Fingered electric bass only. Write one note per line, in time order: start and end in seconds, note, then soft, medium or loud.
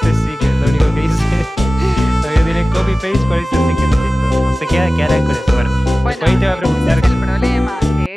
0.03 0.25 A1 medium
0.43 0.65 C2 medium
0.67 0.80 B1 medium
0.81 1.40 A1 loud
1.59 1.95 C2 medium
1.97 2.20 B1 medium
2.37 2.96 A1 medium
3.15 3.37 C2 loud
3.54 3.76 E2 medium
3.78 3.91 D2 medium
3.92 4.51 C2 medium
4.71 5.07 E2 medium
5.10 5.32 D2 medium
5.48 6.07 C2 medium
6.27 6.49 B1 loud
6.65 6.88 D2 medium
6.89 7.03 C2 medium
7.04 7.63 B1 medium
7.82 8.06 D2 loud